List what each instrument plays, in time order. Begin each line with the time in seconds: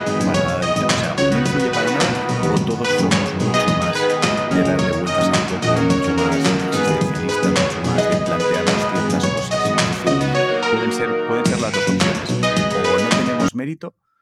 Already playing: analog synth pad D#3 B3 G#4, analog polysynth B3 D#4 G#4 B4, digital synth lead D#5
0.06 fm bass G#1, open hi-hat, tambourine, shaker
0.20 fm bass F#1, closed hi-hat, tambourine, shaker
0.34 fm bass B1, analog synth pad D#3 B3 F#4, digital synth lead C#5, kick, closed hi-hat, shaker
0.48 closed hi-hat, tambourine, shaker
0.62 digital synth lead D#5, open hi-hat, tambourine, shaker
0.76 fm bass G#1, closed hi-hat, shaker
0.90 fm bass B1, kick, snare, clap, closed hi-hat, tambourine, shaker
1.04 closed hi-hat, shaker
1.17 fm bass C#2, digital synth lead C#5, open hi-hat, tambourine, shaker
1.31 analog polysynth B3 D#4 F#4 B4, closed hi-hat, shaker
1.45 fm bass B1, digital synth lead B4, kick, closed hi-hat, tambourine, shaker
1.59 analog polysynth B3 D#4 F#4 B4, closed hi-hat, shaker
1.73 analog polysynth B3 D#4 F#4 G#4, digital synth lead B4, open hi-hat, tambourine, shaker
1.87 analog polysynth B3 D#4 F#4 B4, closed hi-hat, tambourine, shaker
2.01 fm bass B2, kick, snare, clap, closed hi-hat, tambourine, shaker
2.15 closed hi-hat, shaker
2.29 fm bass B1, open hi-hat, tambourine, shaker
2.43 fm bass D#2, closed hi-hat, tambourine, shaker
2.56 fm bass G#1, analog synth pad G#4, kick, closed hi-hat, shaker
2.71 closed hi-hat, tambourine, shaker
2.84 digital synth lead B4, open hi-hat, tambourine, shaker
2.98 fm bass F#1, closed hi-hat, shaker
3.12 fm bass G#1, digital synth lead C#5, kick, snare, clap, closed hi-hat, tambourine, shaker
3.26 closed hi-hat, shaker
3.40 fm bass B1, open hi-hat, tambourine, shaker
3.54 analog polysynth B3 D#4 G#4 B4, digital synth lead D#5, closed hi-hat, shaker
3.68 fm bass G#1, digital synth lead D#5, kick, closed hi-hat, tambourine, shaker
3.82 analog polysynth B3 D#4 G#4 B4, closed hi-hat, tambourine, shaker
3.95 analog polysynth B3 D#4 G#4 B4, digital synth lead B4, open hi-hat, tambourine, shaker
4.09 analog polysynth B3 D#4 G#4 B4, closed hi-hat, shaker
4.23 fm bass G#2, digital synth lead D#5, kick, snare, clap, closed hi-hat, tambourine, shaker
4.37 closed hi-hat, shaker
4.51 fm bass F#1, analog synth pad A#3 F#4, analog polysynth C#4 D#4 F#4 A#4, open hi-hat, tambourine, shaker
4.65 fm bass C#2, closed hi-hat, shaker
4.79 fm bass F#1, digital synth lead C#5, kick, closed hi-hat, shaker
4.93 closed hi-hat, tambourine, shaker
5.07 digital synth lead D#5, open hi-hat, tambourine, shaker
5.21 fm bass F#1, closed hi-hat, shaker
5.34 fm bass G#1, kick, snare, clap, closed hi-hat, tambourine, shaker
5.48 closed hi-hat, shaker
5.62 fm bass A#1, digital synth lead D#5, open hi-hat, tambourine, shaker
5.76 analog polysynth C#4 D#4 F#4 A#4, closed hi-hat, shaker
5.90 fm bass F#1, digital synth lead C#5, kick, closed hi-hat, tambourine, shaker
6.04 analog polysynth C#4 D#4 F#4 A#4, closed hi-hat, shaker
6.18 analog polysynth C#4 D#4 F#4 G#4, digital synth lead A#4, open hi-hat, tambourine, shaker
6.31 analog polysynth C#4 D#4 F#4 A#4, closed hi-hat, tambourine, shaker
6.45 fm bass F#2, kick, snare, clap, closed hi-hat, tambourine, shaker
6.60 closed hi-hat, shaker
6.73 fm bass G#1, analog polysynth B3 D#4 G#4 B4, analog synth pad B3 G#4, open hi-hat, tambourine, shaker
6.87 fm bass D#2, closed hi-hat, tambourine, shaker
7.01 fm bass G#1, kick, closed hi-hat, shaker
7.15 closed hi-hat, tambourine, shaker
7.29 digital synth lead B4, open hi-hat, tambourine, shaker
7.43 fm bass F#1, closed hi-hat, shaker
7.57 fm bass G#1, digital synth lead C#5, kick, snare, clap, closed hi-hat, tambourine, shaker
7.70 closed hi-hat, shaker
7.84 fm bass B1, open hi-hat, tambourine, shaker
7.98 analog polysynth B3 D#4 G#4 B4, digital synth lead D#5, closed hi-hat, shaker
8.12 fm bass G#1, digital synth lead D#5, kick, closed hi-hat, tambourine, shaker
8.26 analog polysynth B3 D#4 G#4 B4, closed hi-hat, shaker
8.40 analog polysynth B3 D#4 G#4 B4, digital synth lead B4, open hi-hat, tambourine, shaker
8.54 analog polysynth B3 D#4 G#4 B4, closed hi-hat, shaker
8.68 fm bass G#2, digital synth lead D#5, kick, snare, clap, closed hi-hat, tambourine, shaker
8.82 closed hi-hat, shaker
8.95 fm bass G#1, open hi-hat, tambourine, shaker
9.09 fm bass F#1, closed hi-hat, tambourine, shaker
9.23 fm bass B1, analog synth pad B3 F#4, digital synth lead C#5, kick, closed hi-hat, shaker
9.37 closed hi-hat, tambourine, shaker
9.51 digital synth lead D#5, open hi-hat, tambourine, shaker
9.65 fm bass G#1, closed hi-hat, shaker
9.79 fm bass B1, kick, snare, clap, closed hi-hat, tambourine, shaker
9.93 closed hi-hat, shaker
10.07 fm bass C#2, digital synth lead D#5, open hi-hat, tambourine, shaker
10.20 analog polysynth B3 D#4 F#4 B4, closed hi-hat, tambourine, shaker
10.35 analog synth pad A#3, digital synth lead C#5
10.48 analog polysynth A#3 D#4 F#4 A#4
10.62 analog polysynth A#3 D#4 F#4 A#4, digital synth lead A#4
10.76 analog polysynth A#3 D#4 F#4 A#4
11.46 fm bass G#1, kick, closed hi-hat, crash, shaker
11.60 closed hi-hat, tambourine, shaker
11.73 digital synth lead B4, open hi-hat, tambourine, shaker
11.87 fm bass F#1, closed hi-hat, shaker
12.01 fm bass G#1, digital synth lead C#5, kick, snare, clap, closed hi-hat, tambourine, shaker
12.15 closed hi-hat, shaker
12.29 fm bass B1, open hi-hat, tambourine, shaker
12.43 analog polysynth B3 D#4 G#4 B4, digital synth lead D#5, closed hi-hat, shaker
12.56 fm bass G#1, digital synth lead D#5, kick, closed hi-hat, tambourine, shaker
12.70 analog polysynth B3 D#4 G#4 B4, closed hi-hat, tambourine, shaker
12.84 analog polysynth B3 D#4 G#4 B4, digital synth lead B4, open hi-hat, tambourine, shaker
12.98 analog polysynth B3 D#4 G#4 B4, closed hi-hat, tambourine, shaker
13.12 fm bass G#2, digital synth lead D#5, kick, snare, clap, closed hi-hat, tambourine, shaker
13.26 closed hi-hat, shaker
13.40 fm bass F#1, analog polysynth C#4 D#4 F#4 A#4, open hi-hat, tambourine, shaker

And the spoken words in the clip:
para nada, el, o sea, no influye para nada o todos somos mucho más de darle vueltas al coco, mucho más existencialistas, mucho más de plantearnos ciertas cosas. Es decir, pueden, ser, pueden ser las dos opciones. O no tenemos mérito